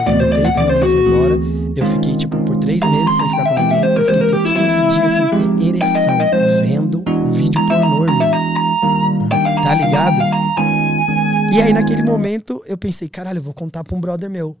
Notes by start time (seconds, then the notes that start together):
0.06 D2 E3 A3 B3 C4 F#4 D5
0.20 C5
0.32 D5
0.44 F#5
0.55 D2 E3 A3 B3 C4 G#4 D5
0.69 C5
0.83 F#4
1.06 D2 E3 A3 B3 C4 G#4
1.81 D#3 G#3 C4 C#4 F4
2.31 D#3 G#3 C4 C#4 F4
2.81 D#3 G#3 C4 C#4 G4 A#5
3.08 C6
3.20 A#5
3.33 G5
3.46 E5
3.57 E3 G#3 A#3 C4 G4 G5
3.71 E5
3.83 C5
3.97 A#4
4.08 E3 G#3 A#3 C4 G4 C5
4.21 A#4
4.33 G4
4.45 E4
4.56 E3 G#3 A#3 C4 E4
5.32 F3 G#3 C4 D#4 G4
5.82 F3 G#3 C4 D#4 A#4 G5
5.95 D#5
6.09 G5
6.20 D#5
6.32 F3 G#3 C4 D#4 F4 C5
7.06 E3 G#3 B3 D4 F#4
7.57 E3 G#3 B3 D4 E4 A#5
7.70 E5
7.83 A#5
8.07 E3 G#3 B3 D4 F#4 A#5
8.20 E5
8.33 A#5
8.56 A#5
8.82 D#3 G3 A#3 D4 F4
9.32 D#3 G3 A#3 D4 G4 G5
9.45 F5
9.57 A#5
9.69 G5
9.82 D#3 G3 A#3 D4 F4 F5
9.93 A#5
10.07 G5
10.20 F5
10.32 A#5
10.57 D#3 G#3 B3 C#4 F4 G#5
11.08 D#3 G#3 B3 C#4 G#4
11.57 D#3 G#3 B3 C#4 F4
11.83 G#5
12.08 D#5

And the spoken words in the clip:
Eu vomitei uhum. quando a menina foi embora. Eu fiquei, tipo, por três meses sem ficar com ninguém. Eu fiquei por 15 dias sem ter ereção, vendo vídeo pornô, irmão. Uhum. Tá ligado? E aí, naquele momento, eu pensei, caralho, eu vou contar pra um brother meu.